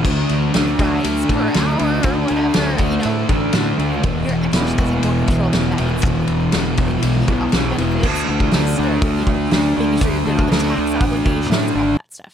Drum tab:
CC |x---------------|----------------|----------------|----------------|
RD |--x-x-x-x-x-x-x-|x-x-x-x-x-x-x-x-|x-x-x-x-x-x-x-x-|x-x-x-x-x-x-x-x-|
HH |----------------|----------------|----------------|----------------|
SD |----o-------o---|----o-------o---|----o-------o---|----o-------o---|
BD |o-----o---o-----|o-----o---o-----|o-----o---o-----|o-----o---o-----|

CC |x---------------|----------------|
RD |----------------|----------------|
HH |----o---o---o---|o---o---o---o---|
SD |----o-------o---|----o-------o---|
BD |o--o----o-o-----|o--o----o-o-----|